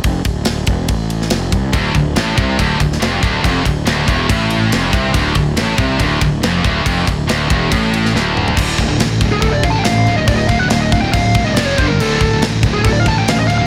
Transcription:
0.04 fingered electric bass F1, kick, ride
0.25 fingered electric bass D1, kick, ride
0.45 fingered electric bass D1, snare, ride
0.67 fingered electric bass E1, kick, ride
0.88 fingered electric bass A1, kick, ride
1.10 ride
1.22 snare
1.30 fingered electric bass F1, snare, ride
1.52 fingered electric bass C2, kick, ride
1.73 fingered electric bass D1, distorted electric guitar D2, kick, ride
1.95 fingered electric bass D1, distorted electric guitar D2, kick, ride
2.16 fingered electric bass A1, distorted electric guitar A2, snare, ride
2.37 fingered electric bass C2, distorted electric guitar C3, kick, ride
2.59 fingered electric bass D1, distorted electric guitar D2, kick, ride
2.80 fingered electric bass D1, distorted electric guitar D2, kick, ride
2.92 snare
3.00 fingered electric bass F1, distorted electric guitar F2, snare, ride
3.23 fingered electric bass D1, distorted electric guitar D2, kick, ride
3.44 fingered electric bass F1, distorted electric guitar F2, kick, ride
3.65 fingered electric bass D1, distorted electric guitar D2, kick, ride
3.87 fingered electric bass D1, distorted electric guitar D2, snare, ride
4.08 fingered electric bass E1, distorted electric guitar E2, kick, ride
4.29 fingered electric bass A1, distorted electric guitar A2, kick, ride
4.50 ride
4.72 fingered electric bass F1, distorted electric guitar F2, snare, ride
4.93 fingered electric bass C2, distorted electric guitar C3, kick, ride
5.14 fingered electric bass D1, distorted electric guitar D2, kick, ride
5.35 fingered electric bass D1, distorted electric guitar D2, kick, ride
5.57 fingered electric bass A1, distorted electric guitar A2, snare, ride
5.78 fingered electric bass C2, distorted electric guitar C3, kick, ride
6.00 fingered electric bass D1, distorted electric guitar D2, kick, ride
6.21 fingered electric bass D1, distorted electric guitar D2, kick, ride
6.43 fingered electric bass F1, distorted electric guitar F2, snare, ride
6.64 fingered electric bass D1, distorted electric guitar D2, kick, ride
6.86 fingered electric bass F1, distorted electric guitar F2, kick, ride
7.07 fingered electric bass D1, distorted electric guitar D2, kick, ride
7.29 fingered electric bass D1, distorted electric guitar D2, snare, ride
7.50 fingered electric bass E1, distorted electric guitar E2, kick, ride
7.71 fingered electric bass A1, distorted electric guitar A2, kick, ride
7.94 ride
8.05 snare
8.14 fingered electric bass D1, distorted electric guitar D2, snare
8.37 mid tom
8.48 floor tom
8.56 fingered electric bass D1, distorted electric guitar D2 A2 D3, kick, crash
8.78 fingered electric bass D1, distorted electric guitar D2 A2, kick, crash
8.88 distorted electric guitar D2 A2
9.00 fingered electric bass A1, distorted electric guitar D2 A2, snare, crash
9.21 fingered electric bass D1, distorted electric guitar D2 A2, kick, crash
9.32 distorted electric guitar D2 A2, lead electric guitar G#4
9.41 fingered electric bass D1, distorted electric guitar D2 A2, lead electric guitar A4, kick, crash
9.53 lead electric guitar D5
9.63 fingered electric bass A1, distorted electric guitar D2 A2, lead electric guitar F5, kick, crash
9.70 lead electric guitar A5
9.75 distorted electric guitar D2 A2, lead electric guitar G5
9.85 fingered electric bass A1, distorted electric guitar D2 A2, lead electric guitar F5, snare, crash
10.07 fingered electric bass D1, distorted electric guitar D2 A2, crash
10.16 distorted electric guitar D2 A2, lead electric guitar D#5
10.28 fingered electric bass D1, distorted electric guitar D2 A2, lead electric guitar D5, kick, crash
10.36 lead electric guitar D#5
10.47 fingered electric bass D1, distorted electric guitar D2 A2, lead electric guitar F5, kick, crash
10.59 distorted electric guitar A2, lead electric guitar F#5
10.63 distorted electric guitar D2
10.69 fingered electric bass D1, distorted electric guitar D2, lead electric guitar F5, snare, crash
10.73 distorted electric guitar A2
10.80 lead electric guitar D#5
10.92 distorted electric guitar D2 A2, lead electric guitar F5, kick, crash
11.01 distorted electric guitar D2 A2, lead electric guitar G5
11.13 fingered electric bass D1, distorted electric guitar D2 A2, lead electric guitar F5, kick, crash
11.34 fingered electric bass C2, distorted electric guitar D2 A2, kick, crash
11.45 distorted electric guitar D2 A2, lead electric guitar D#5
11.55 fingered electric bass F1, distorted electric guitar F2 C3 F3, lead electric guitar D5, snare, crash
11.66 lead electric guitar C#5
11.77 fingered electric bass G1, distorted electric guitar G2 D3 G3, lead electric guitar C5, kick, crash
11.88 distorted electric guitar G2 D3, lead electric guitar A#4
11.99 fingered electric bass D1, distorted electric guitar D2 A2 D3, lead electric guitar A4, crash
12.21 fingered electric bass D1, distorted electric guitar D2 A2, kick, crash
12.34 distorted electric guitar D2 A2
12.41 fingered electric bass A1, distorted electric guitar D2 A2, snare, crash
12.63 fingered electric bass D1, distorted electric guitar D2 A2, kick, crash
12.74 distorted electric guitar D2 A2, lead electric guitar G#4
12.84 fingered electric bass D1, distorted electric guitar D2 A2, lead electric guitar A4, kick, crash
12.93 lead electric guitar D5
13.00 lead electric guitar F5
13.06 fingered electric bass A1, distorted electric guitar D2 A2, lead electric guitar A5, kick, crash
13.19 distorted electric guitar D2 A2, lead electric guitar G5
13.28 fingered electric bass A1, distorted electric guitar D2 A2, lead electric guitar F5, snare, crash
13.39 lead electric guitar D#5
13.48 fingered electric bass D1, distorted electric guitar D2 A2, lead electric guitar F5, crash
13.58 distorted electric guitar D2 A2, lead electric guitar F5

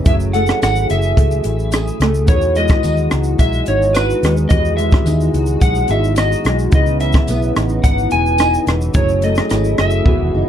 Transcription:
Already playing: steel-string acoustic guitar B3 D#4
0.04 fingered electric bass F#1, french horn section E3 A3 G#4, steel-string acoustic guitar F#3, synth keys A3 C#4 E4, electric slide guitar E5, kick, closed hi-hat, shaker
0.09 synth keys G#4
0.20 shaker
0.33 steel-string acoustic guitar A3, electric slide guitar F#5, closed hi-hat, shaker
0.47 cross-stick, shaker
0.62 fingered electric bass G#1, steel-string acoustic guitar E4, electric slide guitar F#5, cross-stick, closed hi-hat, tambourine, shaker
0.76 shaker
0.90 fingered electric bass F#1, steel-string acoustic guitar G#4, electric slide guitar E5, closed hi-hat, shaker
1.02 shaker
1.17 fingered electric bass C#2, steel-string acoustic guitar A3, kick, closed hi-hat, shaker
1.31 shaker
1.44 fingered electric bass A1, steel-string acoustic guitar E4, closed hi-hat, shaker
1.59 shaker
1.72 steel-string acoustic guitar G#4, cross-stick, closed hi-hat, tambourine, shaker
1.88 shaker
2.00 fingered electric bass C#2, steel-string acoustic guitar A3, cross-stick, closed hi-hat, shaker
2.14 shaker
2.26 fingered electric bass E2, steel-string acoustic guitar E3, french horn section F#3 G#3 F#4, synth keys B3 D#4 F#4, electric slide guitar C#5, kick, closed hi-hat, shaker
2.31 synth keys G#4
2.42 shaker
2.56 steel-string acoustic guitar G#3, electric slide guitar D#5, closed hi-hat, shaker
2.68 kick, cross-stick, shaker
2.83 fingered electric bass D#2, steel-string acoustic guitar D#4, closed hi-hat, tambourine, shaker
2.97 shaker
3.11 fingered electric bass C#2, steel-string acoustic guitar F#4, cross-stick, closed hi-hat, shaker
3.24 shaker
3.39 fingered electric bass B1, steel-string acoustic guitar G#3, electric slide guitar E5, kick, closed hi-hat, shaker
3.53 shaker
3.66 fingered electric bass G#1, steel-string acoustic guitar D#4, electric slide guitar C#5, closed hi-hat, shaker
3.82 shaker
3.94 steel-string acoustic guitar F#4, electric slide guitar B4, cross-stick, closed hi-hat, tambourine, shaker
4.10 shaker
4.23 fingered electric bass D#2, steel-string acoustic guitar G#3, cross-stick, closed hi-hat, shaker
4.37 shaker
4.49 fingered electric bass E2, synth keys D#3 B3 F#4, steel-string acoustic guitar E3, french horn section G#4, electric slide guitar D#5, kick, closed hi-hat, shaker
4.54 synth keys G4
4.60 synth keys G#4
4.65 shaker
4.77 steel-string acoustic guitar G#3, electric slide guitar E5, closed hi-hat, shaker
4.91 kick, cross-stick, shaker
5.06 fingered electric bass D#2, steel-string acoustic guitar D#4, closed hi-hat, tambourine, shaker
5.21 shaker
5.34 fingered electric bass C#2, steel-string acoustic guitar F#4, closed hi-hat, shaker
5.46 shaker
5.61 fingered electric bass B1, steel-string acoustic guitar G#3, electric slide guitar F#5, kick, closed hi-hat, shaker
5.75 shaker
5.88 fingered electric bass G#1, synth keys B3 D#4 F#4 G#4, steel-string acoustic guitar D#4, electric slide guitar E5, closed hi-hat, shaker
6.04 shaker
6.16 steel-string acoustic guitar F#4, electric slide guitar D#5, cross-stick, closed hi-hat, tambourine, shaker
6.32 shaker
6.45 fingered electric bass B1, steel-string acoustic guitar G#3, cross-stick, closed hi-hat, shaker
6.59 shaker
6.70 fingered electric bass C#2, steel-string acoustic guitar C#3, french horn section E3 B3, synth keys B3 C#4 E4, kick, closed hi-hat, shaker
6.75 synth keys G#4, electric slide guitar D#5
6.86 shaker
7.00 steel-string acoustic guitar E3, electric slide guitar E5, closed hi-hat, shaker
7.13 kick, cross-stick, shaker
7.27 fingered electric bass B1, steel-string acoustic guitar B3, closed hi-hat, tambourine, shaker
7.42 shaker
7.56 fingered electric bass A1, steel-string acoustic guitar D#4, cross-stick, closed hi-hat, shaker
7.69 shaker
7.84 fingered electric bass G#1, steel-string acoustic guitar E3, electric slide guitar F#5, kick, closed hi-hat, shaker
7.98 shaker
8.11 fingered electric bass E1, steel-string acoustic guitar B3, electric slide guitar G#5, closed hi-hat, shaker
8.26 shaker
8.38 steel-string acoustic guitar D#4, cross-stick, closed hi-hat, tambourine, shaker
8.54 shaker
8.67 fingered electric bass E1, steel-string acoustic guitar E3, cross-stick, closed hi-hat, shaker
8.81 shaker
8.93 fingered electric bass F#1, french horn section E3 A3 G#4, steel-string acoustic guitar F#3, synth keys A3 C#4 E4, electric slide guitar C#5, kick, closed hi-hat, shaker
8.98 synth keys G#4
9.09 shaker
9.22 steel-string acoustic guitar A3, electric slide guitar D#5, closed hi-hat, shaker
9.35 cross-stick, shaker
9.49 fingered electric bass G#1, steel-string acoustic guitar E4, cross-stick, closed hi-hat, tambourine, shaker
9.64 shaker
9.78 fingered electric bass F#1, steel-string acoustic guitar G#4, electric slide guitar E5, cross-stick, closed hi-hat, shaker
9.91 shaker
10.04 fingered electric bass E1, synth keys D#3 B3 F#4, steel-string acoustic guitar E3, french horn section F#3 G#3 F#4, kick
10.09 synth keys G#4
10.20 fingered electric bass E1
10.34 fingered electric bass F#1, steel-string acoustic guitar D#4

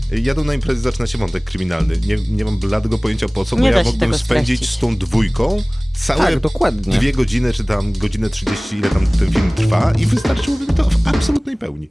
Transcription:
Already playing: fm bass E1
0.02 closed hi-hat, tambourine
0.17 closed hi-hat
0.24 tambourine
0.39 tambourine
0.47 tambourine
0.61 closed hi-hat
0.69 tambourine
0.83 closed hi-hat, tambourine
0.91 closed hi-hat, tambourine
1.14 tambourine
1.28 closed hi-hat, tambourine
1.36 tambourine
1.50 closed hi-hat
1.58 tambourine
1.72 closed hi-hat, tambourine
1.80 fm bass A1, closed hi-hat, tambourine
1.95 closed hi-hat
2.02 tambourine
2.17 tambourine
2.25 tambourine
2.39 closed hi-hat
2.47 tambourine
2.61 closed hi-hat, tambourine
2.69 closed hi-hat, tambourine
2.91 tambourine
3.06 closed hi-hat, tambourine
3.14 tambourine
3.28 closed hi-hat
3.36 tambourine
3.50 tambourine
3.58 fm bass A1, closed hi-hat, tambourine
3.72 closed hi-hat
3.80 tambourine
3.95 tambourine
4.02 tambourine
4.17 closed hi-hat
4.25 tambourine
4.39 closed hi-hat, tambourine
4.47 closed hi-hat, tambourine
4.69 tambourine
4.83 closed hi-hat, tambourine
4.92 tambourine
5.06 closed hi-hat
5.14 fm bass E1, tambourine
5.28 tambourine
5.36 closed hi-hat, tambourine
5.50 closed hi-hat
5.58 tambourine
5.72 tambourine
5.80 tambourine
5.95 closed hi-hat
6.03 tambourine
6.17 closed hi-hat, tambourine
6.25 closed hi-hat, tambourine
6.47 tambourine
6.61 closed hi-hat, tambourine
6.69 tambourine
6.83 closed hi-hat
6.91 fm bass E1, tambourine
7.06 tambourine
7.13 closed hi-hat, tambourine
7.28 closed hi-hat
7.36 tambourine
7.50 tambourine
7.58 tambourine
7.72 closed hi-hat
7.80 tambourine
7.95 closed hi-hat, tambourine
8.03 closed hi-hat, tambourine
8.25 tambourine
8.39 closed hi-hat, tambourine
8.47 snare
8.83 snare
8.91 fm bass A1, kick, closed hi-hat, tambourine, crash
9.06 closed hi-hat
9.13 fm bass A1, open hi-hat, tambourine
9.28 fm bass A1, tambourine
9.36 kick, cross-stick, snare
9.50 closed hi-hat
9.58 fm bass A2, open hi-hat, tambourine
9.72 closed hi-hat, tambourine
9.80 kick, closed hi-hat, tambourine
9.95 kick
10.03 open hi-hat, tambourine
10.17 cross-stick, closed hi-hat, tambourine
10.25 kick, snare, tambourine
10.39 cross-stick, closed hi-hat
10.47 open hi-hat, tambourine
10.61 tambourine
10.69 fm bass A1, kick, closed hi-hat, tambourine
10.84 closed hi-hat
10.91 fm bass A1, open hi-hat, tambourine
11.06 fm bass A1, tambourine
11.13 kick, cross-stick, snare
11.28 closed hi-hat

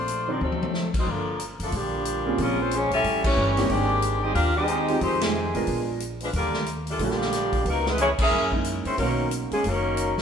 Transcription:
Already playing: upright bass A#1, saxophone section A3 D4 F4 C5
0.08 closed hi-hat
0.28 saxophone section F3 C4 D4 A#4, grand piano F#3 C4 D4 D#4 C5
0.41 upright bass D2, trombone section C3 F#3 A3, saxophone section F#3 C4 D#4 A4, high tom
0.52 high tom
0.63 high tom
0.74 snare
0.94 trombone section F#3 A3 C4, saxophone section A3 D#4 F#4 C5, kick, crash
1.07 upright bass G1, trombone section D3 F3 A#3, saxophone section F3 D4 A4 A#4, kick
1.39 closed hi-hat
1.60 upright bass F#1, saxophone section F3 A#3 D4 A4, trombone section F3 A3, open hi-hat
1.64 trombone section D3
1.72 upright bass A#1, saxophone section F3 A#3 D4 G4, kick, open hi-hat
1.77 trombone section A#2 D3 G3
2.05 closed hi-hat
2.26 grand piano A#3 C4 C#4 F4 G#4
2.38 upright bass A#1, trombone section C#3 F3 A#3, saxophone section G#3 C#4 F4 A#4, kick, open hi-hat
2.60 saxophone section G#3 C#4 F4 C5, trombone section C4
2.71 trombone section F3 G#3 C#4, saxophone section A#3 F4 G#4 C#5, closed hi-hat
2.91 upright bass A#1, trombone section G3 C#4 E4, saxophone section C#4 G4 A4 E5, open hi-hat
3.04 upright bass A1, kick, open hi-hat
3.24 trombone section E3 G3 C#4, saxophone section A3 E4 G4 C#5, kick, crash
3.37 upright bass G1
3.57 grand piano G#3 A#3 C4 D#4 G4, snare, open hi-hat
3.69 upright bass G#1, trombone section D#3 G#3 D4, saxophone section C4 G4 G#4 D5, kick, open hi-hat
4.02 closed hi-hat
4.22 trombone section G3 C4 D#4, saxophone section C4 G4 G#4 D#5
4.34 upright bass D#2, saxophone section D4 G4 A#4 F5, trombone section F4, kick, open hi-hat
4.56 trombone section G#3 C4 D#4, saxophone section C4 G4 G#4 D#5
4.68 closed hi-hat
4.88 grand piano G#3 C4 D#4 F4 G4, open hi-hat
5.01 upright bass F2, trombone section D#3 G#3 C4, saxophone section G#3 D#4 G4 C5, kick, open hi-hat
5.21 trombone section C3 D#3 G#3, saxophone section D#3 C4 G4 G#4, snare, ride
5.54 upright bass A1, grand piano G#3 B3 D4 F4 A#4, open hi-hat
5.67 upright bass A#1, kick, open hi-hat
6.00 closed hi-hat
6.20 trombone section F3 G#3 B3, saxophone section G#3 D4 F4 B4, open hi-hat
6.33 upright bass D#2, trombone section D3 G3 A#3, saxophone section G3 D4 F4 A#4, kick, open hi-hat
6.53 snare
6.66 closed hi-hat
6.87 trombone section A#2 D3 A3, saxophone section G3 D4 F4 A4, open hi-hat
6.99 upright bass A#1, trombone section A#2 D3 G3, saxophone section F3 A#3 D4 G4, grand piano G3 A#3 D4 F4 A4, kick, open hi-hat
7.10 snare
7.21 snare
7.32 snare, closed hi-hat
7.53 kick, open hi-hat
7.66 upright bass C#2, saxophone section F#3 B3 D#4 A#4, trombone section A#3, kick, open hi-hat
7.86 trombone section E3 G#3 B3, saxophone section G#3 D#4 E4 B4, snare
7.98 trombone section E3 G#3 C#4, saxophone section B3 E4 G#4 C#5, closed hi-hat
8.19 trombone section A#3 C#4 E4, saxophone section C#4 G#4 A#4 E5, muted upright bass stroke, kick, crash
8.31 upright bass F#2
8.51 grand piano G#3 A#3 C#4 D#4 E4, kick
8.64 closed hi-hat
8.85 saxophone section G#3 C#4 E4 C5, trombone section C4, muted upright bass stroke, open hi-hat
8.97 upright bass B1, trombone section D#3 F#3 A#3, saxophone section F#3 C#4 D#4 A#4, grand piano A#3 B3 C#4 D#4 F#4, kick, open hi-hat
9.31 closed hi-hat
9.51 saxophone section F3 A#3 C#4 G#4, trombone section G#3, muted upright bass stroke, open hi-hat
9.64 upright bass F#1, trombone section D#3 F#3 A#3, saxophone section F#3 C#4 D#4 A#4, kick, open hi-hat
9.97 closed hi-hat
10.18 upright bass C#2, snare

